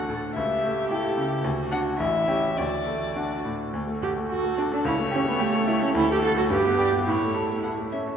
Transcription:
0.00 0.33 D2 soft
0.00 0.39 A3 soft
0.00 0.38 D4 soft
0.00 0.38 A4 soft
0.00 0.35 F#5 soft
0.08 0.36 A2 soft
0.08 0.16 A4 soft
0.36 1.42 C#2 soft
0.36 1.46 G4 medium
0.36 0.89 E5 medium
0.64 1.07 A3 soft
0.91 1.15 E4 soft
0.91 1.15 G4 soft
0.91 1.44 A4 medium
1.17 1.45 C#3 soft
1.44 1.98 D2 soft
1.44 2.01 F#4 medium
1.72 1.97 D4 soft
1.72 1.97 F#4 soft
1.72 1.80 F#5 medium
1.99 2.56 A1 medium
1.99 2.56 E4 medium
1.99 2.58 E5 medium
2.28 2.55 C#4 soft
2.28 2.55 G4 soft
2.56 3.71 D2 soft
2.56 3.43 F#4 soft
2.56 3.45 D5 medium
2.86 3.33 A3 soft
3.16 3.42 D4 soft
3.16 3.43 F#4 soft
3.45 3.74 A2 soft
3.73 4.82 D2 soft
3.87 4.10 A3 soft
4.02 4.25 F#4 soft
4.02 4.11 G4 medium
4.17 4.39 A3 soft
4.30 4.53 F#4 soft
4.30 4.71 F#4 medium
4.30 4.87 A4 medium
4.44 4.66 A3 soft
4.58 4.80 D4 soft
4.72 4.78 D4 medium
4.72 4.86 A4 soft
4.85 5.92 C#2 medium
4.85 4.94 E4 medium
4.85 5.95 C#5 medium
4.98 5.20 A3 soft
5.11 5.20 C#4 medium
5.11 5.34 G4 soft
5.25 5.48 A3 soft
5.25 5.42 B3 medium
5.39 5.83 A3 medium
5.39 5.62 G4 medium
5.53 5.76 A3 medium
5.68 5.90 E4 medium
5.80 5.95 C#4 medium
5.80 5.95 A4 medium
5.95 6.49 D2 medium
5.95 6.09 E4 medium
5.95 6.49 A4 medium
6.09 6.31 A3 soft
6.09 6.17 G4 medium
6.22 6.45 F#4 soft
6.22 6.36 A4 medium
6.37 6.51 A3 soft
6.37 6.43 F#4 medium
6.50 7.05 G2 medium
6.50 7.06 G4 medium
6.50 6.78 B4 medium
6.64 6.87 B3 soft
6.78 7.01 G4 soft
6.78 6.87 D5 medium
6.92 7.07 B3 soft
7.07 8.16 A2 soft
7.07 7.63 E4 medium
7.07 7.57 C#5 soft
7.21 7.44 A3 soft
7.35 7.58 A4 soft
7.49 7.73 A3 soft
7.63 7.87 A4 soft
7.63 7.71 F#5 soft
7.78 8.01 A3 soft
7.92 8.15 C#4 soft
7.92 8.00 E5 soft
8.08 8.16 A4 soft

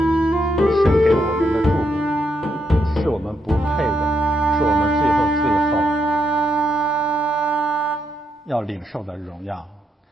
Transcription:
0.00 0.69 D2 medium
0.00 0.34 E4 medium
0.06 0.33 E4 medium
0.32 0.59 F4 medium
0.32 0.61 F4 medium
0.58 0.86 G4 medium
0.58 0.68 G4 medium
0.58 darbuka tek medium
0.58 frame drum medium
0.67 0.76 A4 medium
0.74 0.89 G4 medium
0.85 1.52 D2 medium
0.85 1.67 A4 medium
0.85 1.14 A4 loud
0.85 darbuka dum medium
0.85 frame drum medium
1.10 1.42 F4 medium
1.10 darbuka tek medium
1.10 frame drum medium
1.40 1.66 E4 medium
1.64 2.53 D3 medium
1.64 2.93 D4 medium
1.64 2.97 D4 medium
1.64 frame drum medium
1.64 darbuka dum medium
2.18 darbuka ka soft
2.43 darbuka tek medium
2.43 frame drum medium
2.70 3.37 D2 medium
2.70 frame drum medium
2.70 darbuka dum medium
2.85 darbuka ka soft
2.96 darbuka tek medium
2.96 frame drum medium
3.24 darbuka ka soft
3.49 8.08 D2 medium
3.49 3.56 D4 medium
3.49 7.94 D4 medium
3.49 frame drum medium
3.49 darbuka dum medium
3.56 3.63 C4 medium
3.63 7.94 D4 medium

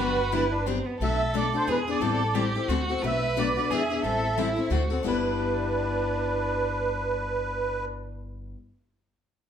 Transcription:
0.00 0.79 G1 medium
0.00 0.19 D3 medium
0.00 0.19 F#3 medium
0.00 0.19 B3 medium
0.00 0.19 D4 medium
0.00 0.35 F#4 medium
0.00 0.19 G4 medium
0.00 0.64 B4 medium
0.32 0.43 D3 medium
0.32 0.43 F#3 medium
0.32 0.43 B3 medium
0.32 0.43 D4 medium
0.32 0.53 E4 medium
0.32 0.44 G4 medium
0.52 0.68 D4 medium
0.66 0.77 D3 medium
0.66 0.77 F#3 medium
0.66 0.77 B3 medium
0.66 0.88 C4 medium
0.66 0.78 D4 medium
0.66 0.78 G4 medium
0.86 1.00 B3 medium
1.00 1.54 B1 medium
1.00 1.21 B2 medium
1.00 1.21 F#3 medium
1.00 1.21 A3 medium
1.00 1.21 D4 medium
1.00 1.21 F#4 medium
1.00 1.69 A4 medium
1.00 1.36 E5 loud
1.34 1.45 B2 medium
1.34 1.45 F#3 medium
1.34 1.45 A3 medium
1.34 1.45 D4 medium
1.34 1.45 F#4 medium
1.34 1.56 D5 medium
1.53 1.67 A3 soft
1.53 1.67 D4 soft
1.53 1.67 F#4 medium
1.53 1.69 C5 medium
1.67 1.94 E2 medium
1.67 1.78 E3 medium
1.67 1.78 B3 medium
1.67 1.79 D4 medium
1.67 2.02 G#4 medium
1.67 1.79 G#4 medium
1.67 1.79 B4 medium
1.88 2.01 B3 soft
1.88 2.01 D4 soft
1.88 2.01 G#4 medium
1.88 2.52 D5 medium
2.00 2.55 A1 medium
2.00 2.21 E3 medium
2.00 2.22 G3 medium
2.00 2.22 C4 medium
2.00 2.22 E4 medium
2.00 2.36 A4 medium
2.00 2.22 A4 medium
2.35 2.46 E3 medium
2.35 2.46 G3 medium
2.35 2.46 C4 medium
2.35 2.46 E4 medium
2.35 2.70 G4 medium
2.35 2.46 A4 medium
2.55 2.68 C4 soft
2.55 2.69 E4 soft
2.55 2.68 A4 medium
2.68 2.96 D2 medium
2.68 2.80 D3 medium
2.68 2.80 A3 medium
2.68 2.80 C4 medium
2.68 3.04 F#4 medium
2.68 2.80 F#4 medium
2.68 2.80 A4 medium
2.89 3.03 C4 soft
2.89 3.03 F#4 soft
2.89 3.02 A4 medium
3.03 3.57 B1 medium
3.03 3.23 B2 medium
3.03 3.23 F#3 medium
3.03 3.24 A3 medium
3.03 3.24 D4 medium
3.03 3.24 F#4 medium
3.03 3.72 B4 loud
3.03 3.36 E5 medium
3.37 3.47 B2 medium
3.37 3.48 F#3 medium
3.37 3.48 A3 medium
3.37 3.48 D4 medium
3.37 3.48 F#4 medium
3.37 3.73 D5 medium
3.57 3.71 A3 soft
3.57 3.70 D4 soft
3.57 3.70 F#4 soft
3.70 3.97 E2 medium
3.70 3.81 E3 medium
3.70 3.81 B3 medium
3.70 3.82 D4 medium
3.70 4.04 G#4 medium
3.70 3.82 G#4 medium
3.70 4.69 E5 medium
3.90 4.04 B3 soft
3.90 4.04 D4 soft
3.90 4.03 G#4 medium
4.03 4.58 A1 medium
4.03 4.24 E3 medium
4.03 4.24 G3 medium
4.03 4.24 C4 medium
4.03 4.24 E4 medium
4.03 4.40 A4 medium
4.03 4.25 A4 medium
4.38 4.48 E3 medium
4.38 4.48 G3 medium
4.38 4.49 C4 medium
4.38 4.49 E4 medium
4.38 4.74 E4 medium
4.38 4.49 A4 medium
4.57 4.70 C4 soft
4.57 4.71 E4 soft
4.57 4.70 A4 soft
4.70 4.98 D2 medium
4.70 4.82 D3 medium
4.70 4.82 A3 medium
4.70 4.82 C4 medium
4.70 4.82 F#4 medium
4.70 5.06 F#4 medium
4.70 4.82 A4 medium
4.90 5.04 C4 soft
4.90 5.04 F#4 soft
4.90 5.04 A4 medium
5.03 8.54 G1 medium
5.03 8.57 G3 medium
5.03 8.57 B3 medium
5.03 7.85 D4 medium
5.03 8.58 E4 medium
5.03 8.59 G4 medium
5.07 7.85 B4 medium

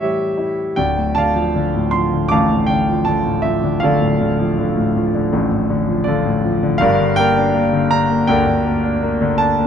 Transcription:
0.00 0.73 A2 medium
0.00 0.74 E3 soft
0.00 0.74 G3 soft
0.00 0.74 G4 medium
0.00 0.79 C#5 medium
0.00 0.80 E5 medium
0.38 0.76 E4 soft
0.76 3.79 D1 medium
0.76 3.79 D2 medium
0.76 1.16 D5 medium
0.76 1.13 G5 medium
0.97 1.73 A2 soft
1.15 1.54 D3 soft
1.15 2.66 D5 medium
1.15 2.30 F5 medium
1.15 1.95 A5 medium
1.35 1.92 F3 soft
1.55 2.12 D3 medium
1.75 2.30 A2 soft
1.91 2.88 F3 soft
1.91 2.27 C6 medium
2.13 2.68 D3 soft
2.29 5.29 A1 medium
2.29 2.50 A2 medium
2.29 3.78 F5 medium
2.29 3.03 A5 medium
2.29 2.69 D6 medium
2.51 3.25 A2 soft
2.66 3.06 D3 soft
2.66 3.07 G5 medium
2.89 3.44 F3 soft
3.05 3.62 D3 medium
3.05 3.45 A5 medium
3.26 4.00 A2 medium
3.42 4.37 F3 soft
3.42 3.82 E5 medium
3.64 4.19 D3 medium
3.80 6.78 D1 medium
3.80 6.78 D2 medium
3.80 6.02 F5 medium
3.84 6.04 A4 medium
3.84 6.02 D5 medium
4.01 4.76 A2 soft
4.20 4.57 D3 soft
4.39 4.94 F3 soft
4.58 5.13 D3 medium
4.77 5.31 A2 soft
4.96 5.87 F3 medium
5.14 5.69 D3 soft
5.33 6.78 A1 medium
5.33 5.50 A2 medium
5.51 6.24 A2 soft
5.70 6.06 D3 medium
5.88 6.43 F3 medium
6.04 6.61 D3 medium
6.04 6.78 A4 soft
6.04 6.80 D5 medium
6.08 6.78 F4 medium
6.26 6.80 A2 medium
6.44 6.81 F3 medium
6.63 6.81 D3 medium
6.78 9.66 G1 medium
6.78 9.66 G2 medium
6.78 7.18 D5 medium
6.78 7.14 F5 loud
6.82 7.18 A#4 medium
7.00 7.71 D3 soft
7.16 7.53 A#3 medium
7.16 8.30 A#4 medium
7.16 8.29 D5 medium
7.16 7.93 G5 loud
7.37 7.90 D4 medium
7.55 8.08 A#3 medium
7.73 8.27 D3 medium
7.91 8.82 D4 medium
7.91 8.26 A#5 loud
8.10 8.64 A#3 soft
8.27 9.66 D2 medium
8.27 8.45 D3 medium
8.27 9.66 A#4 medium
8.27 9.66 D5 medium
8.27 9.43 G5 medium
8.47 9.20 D3 medium
8.66 9.01 A#3 medium
8.84 9.38 D4 medium
9.02 9.57 A#3 medium
9.21 9.66 D3 medium
9.38 9.66 D4 soft
9.38 9.66 A5 loud
9.58 9.66 A#3 medium

